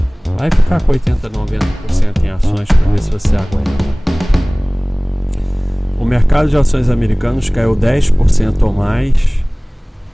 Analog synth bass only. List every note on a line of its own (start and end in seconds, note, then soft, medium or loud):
0.25 0.36 F#2 loud
0.53 0.63 F#1 loud
0.66 0.77 F#2 loud
0.80 0.90 F#1 loud
1.07 1.17 F#1 loud
1.34 1.45 F#1 loud
1.48 1.58 F#1 loud
1.61 1.72 F#1 loud
1.89 1.99 F#2 loud
2.16 2.27 G#1 loud
2.43 2.54 G#2 loud
2.71 2.81 G#1 loud
2.84 2.95 G#2 loud
2.98 3.08 G#1 loud
3.25 3.36 C#2 loud
3.52 3.63 C#2 loud
3.66 3.76 C#2 loud
3.80 3.90 C#2 medium
4.07 4.17 D#2 medium
4.34 9.03 F#1 loud